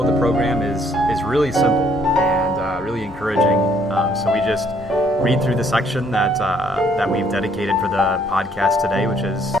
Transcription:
grand piano
Already playing: D#2 C#3 F#3 C#4 F#4 A#4 D#5
0.34 F5
0.94 G#5
1.54 C#3 F3 D#4 A#4 C#5 F#5
2.04 A5
2.16 C#5 F#5 A#5
3.35 A2 G3 A3 C4 D4 C5 D5 A5
3.97 G5
4.27 E5
4.90 F#4 A4 D5
5.18 D2 C3 F#3
5.23 A#3
6.14 F#5
6.76 A4 A#4 F5
7.05 G2 F3
7.10 A#3
7.69 A5
7.99 G5
8.61 D5 F5 A5
8.92 C3 G3 A#3
9.54 D5 F5 A#5

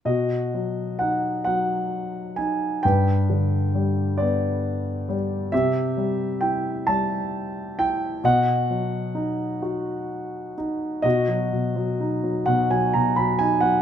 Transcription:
grand piano
0.05 B2 F#4 D#5
0.54 F#3
0.99 D#4 F#5
1.44 F#3 F#5
2.36 D#4 G#5
2.83 G2 B4 G5
3.30 D3
3.75 G3
4.17 B3 D5
5.09 G3
5.52 C3 G4 E5
5.97 G3
6.41 E4 G5
6.87 G3 A5
7.79 E4 G5
8.24 B2 D#5 F#5
8.70 F#3
9.15 D#4
9.62 F#4
10.58 D#4
11.02 B2 F#4 D#5
11.28 F#3
11.53 B2
11.76 F#3
12.00 D#4
12.24 F#3
12.46 B2 F#5
12.70 F#3 G#5
12.94 B2 A#5
13.16 F#3 B5
13.39 D#4 G#5
13.61 F#3 F#5

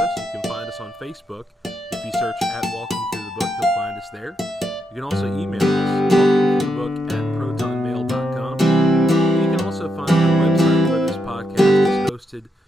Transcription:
steel-string acoustic guitar
Already playing: F5
0.17 E5
0.44 D5
1.65 D5
1.92 E5
2.14 F5
2.41 G5
2.63 A5
2.90 B5
3.12 A5
3.40 G5
3.62 F5
4.39 E5
4.61 D5
5.11 G2
5.60 D3 G3 B3 G4
6.10 D3 G3 B3 G4
6.60 D3
7.10 A2
7.59 B2
8.09 C3
8.59 E3 G3 C4 E4
9.09 E3 G3 C4 E4
9.59 G2
10.07 E3 G3 C4 E4
10.58 E3 G3 C4 E4
10.85 C4 E4
11.08 G2
11.57 D3 G3 B3 G4
11.85 B3 G4

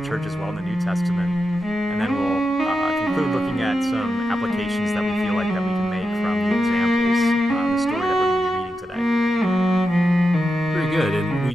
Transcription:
cello
0.10 D#3
0.61 F3
1.64 G#3
2.10 C#4
2.59 D#4
3.06 F#3 C#4
3.55 C4
4.03 A#3
4.49 G#3
5.50 F#3
6.03 G#3
6.51 A#3
7.50 C#4
7.99 F#4
8.94 A#3
9.43 F#3
9.89 F3
10.34 D#3
11.30 C#3

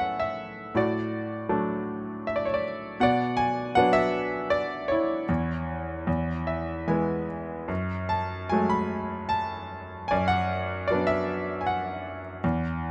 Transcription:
grand piano
Already playing: A2 B3 C#4 A4 C#5 E5 G#5 A5
0.00 F#5
0.20 E5
0.75 A2 F#4 D5
1.49 F#3 A3 D4
2.27 E5
2.36 D5
2.45 C#5
2.54 D5
3.00 B2 D5 F#5
3.37 G#5
3.75 F#3 B3 D4 F#5
3.93 E5
4.50 D5
4.88 E4 C#5
5.29 E2
6.07 E2
6.47 E5
6.88 E3 G#3 B3 G#5
7.68 F#2
8.09 A5
8.49 F#3 G#3 A3 G#5
8.70 B5
9.29 A5
10.08 F#2 D5 G#5
10.28 F#5
10.88 F#3 B3 D5
10.92 D4
11.07 E5
11.61 G#5
11.67 F#5
12.44 E2

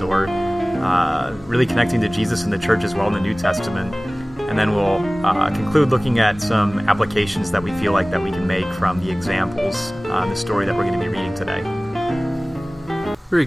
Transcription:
hollow-body jazz guitar
Already playing: G2 G3 A#3 D4 A4
0.11 G4
0.27 F4
0.60 E4
0.74 C3 G3 A#3
1.21 C#3
1.53 E3
1.68 F2 C4 D#4 F4
2.16 F2
2.62 F2 F4
2.96 G4
3.09 F2 C5
3.44 D#5
3.57 A#2 A#3 F4 G#4 C#5
3.93 C5
4.05 C3 A#4
4.36 C#3 G#4
4.51 D#3 D#4
4.56 G4
4.86 F4
4.99 F3
5.04 D#4
5.31 G3 D4
5.47 G#2 D#3
5.51 C4
5.94 G#2
6.41 G#2 D#4
6.73 C4
6.88 G#2
7.19 G2
7.35 F2 A4
7.69 C4
7.82 F2
7.86 D#4
8.15 G4
8.29 F2 A4
8.62 C5
8.77 F2
9.11 A4
9.25 A#2 A#3 D4 F4
9.58 D5
9.72 A#2 C5
10.05 A4
10.18 A#2 A#4
10.53 D4
10.66 A#2
10.70 F4
10.98 A2 A4
11.13 G2 G3 A#3 D4 A#4
11.48 A4
11.61 A2
11.65 G4
11.93 A#2 F4
12.09 C3 E3 A#3 E4
12.55 C#3
12.88 E3 G4
13.03 F2 F3 G#3 D#4 G#4

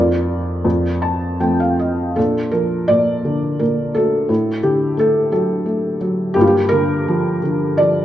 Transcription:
felt piano
Already playing: F2 F4 A#4 D5
0.65 F2
1.02 A5
1.40 F3 A3 C4 G5
1.60 F5
1.79 D#5
2.16 A#2 D4 A4
2.51 F3 A#4
2.88 A#2 D5
3.25 D3
3.59 A#2 A#4
3.95 A3 F#4 A4
4.29 A2
4.63 D3 G4
4.97 A3 A4
5.32 F#3 A4
5.66 A3
6.01 F#3
6.34 G2 A#3 G4
6.41 F4
6.47 G4
6.69 D3 A#4
7.08 F3
7.43 D3
7.78 F3 D5

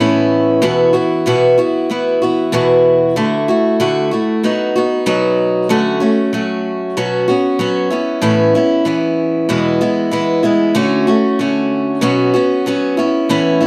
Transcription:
steel-string acoustic guitar
0.00 A2 E3 B3 C#4 E4
0.62 E2 B2 E3 B3 E4 F#4
0.93 E3 B3 E4 F#4
1.26 E2 B2 E3 B3 E4 F#4
1.58 E3 B3 E4 F#4
1.90 E3 B3 E4 F#4
2.22 E3 B3 E4 F#4
2.52 E2 B2 E3 B3 E4 F#4
3.16 D3 A3 E4 F#4
3.48 A3 E4 F#4
3.80 D3 A3 E4 F#4
4.11 A3 E4 F#4
4.43 F#3 B3 D#4 F#4
4.76 B3 D#4 F#4
5.06 B2 F#3 B3 D#4 F#4
5.69 D3 F#3 A3 C#4 F#4
6.00 A3 C#4 F#4
6.33 F#3 A3 C#4 F#4
6.97 B2 F#3 B3 C#4 F#4
7.28 B3 C#4 F#4
7.59 F#3 B3 C#4 F#4
7.90 B3 C#4 E4
8.22 A2 E3 B3 C#4 E4
8.55 B3 C#4 E4
8.85 E3 B3 C#4 E4
9.49 E2 B2 E3 G#3 B3 E4
9.81 E3 G#3 B3 E4
10.11 E3 G#3 B3 E4
10.43 E3 G#3 B3 E4
10.75 D3 A3 C#4 F#4
11.07 A3 C#4 F#4
11.39 D3 A3 C#4 F#4
12.01 B2 F#3 B3 C#4 F#4
12.34 B3 C#4 F#4
12.66 F#3 B3 C#4 F#4
12.97 B3 C#4 E4
13.29 A2 E3 B3 C#4 E4
13.60 B3 C#4 E4

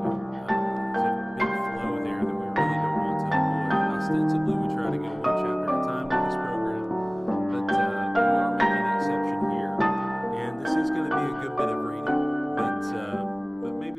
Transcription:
felt piano
Already playing: A#2 G3 A#3 D5 D#5 A#5 D6 D#6
0.05 C2
0.48 G3 A5 A6
0.94 A#3 G5 G6
1.40 G3 C6 G6 C7
1.83 G2
2.21 G3
2.56 D#2 A#5 A#6
2.95 G3
3.32 C4 A5 A6
3.70 G3 G5 D#6 G6
4.09 D#3
4.47 G3
4.85 D2
5.24 F#3 D#5 D#6
5.68 C4 D5 D6
6.10 F#3 A5 F#6 A6
6.53 A2
6.91 F#3
7.28 G2
7.69 G3 G5 G6
8.15 A#3 F5 F6
8.60 G3 A#5 G6 A#6
9.01 D3
9.41 G3
9.78 C2 A5 D#6 A6
10.23 A#3
10.65 C4 D#4 G5 G6
11.11 D2 F#5 D6 F#6
11.57 A3 D5 D6
12.07 C4 D4 F#5 F#6
12.57 G2 G5 D6 G6
13.12 G3
13.62 A#3

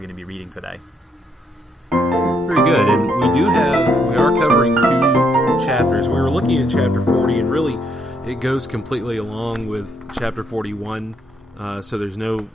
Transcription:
upright piano
1.92 F2 C5 C6
2.12 A4 F5 A5
2.25 F3 C4 F4
2.51 C6
2.56 C3 D5 D6
2.76 C5 C6
2.88 G3 A#3 E4 A#4 A#5
3.09 C5 C6
3.22 F2 A4 A5
3.47 A#5
3.54 F3 A3 F4 A4 A5
3.73 E4 E5
3.86 C2 F4 C5 F5
4.18 F3 A3 F4 A4 A5
4.37 C5 C6
4.50 A#2 D5 D6
4.77 F6
4.83 F3 A#3 F4 E5 E6
5.02 D5 D6
5.14 C3 C5 C6
5.34 A#4 A#5
5.47 E3 A#3 C4 A4 A5
5.68 G4 G5
5.78 F1 F2 F4 C5 F5
6.11 F1 F2
6.42 E1 E2
6.73 G1 G2
7.07 F2 C3 A3 C4 F4 A4

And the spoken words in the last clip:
going to be reading today. Very good, and we do have we are covering two chapters. We were looking at chapter forty, and really, it goes completely along with chapter forty-one. Uh, so there's no,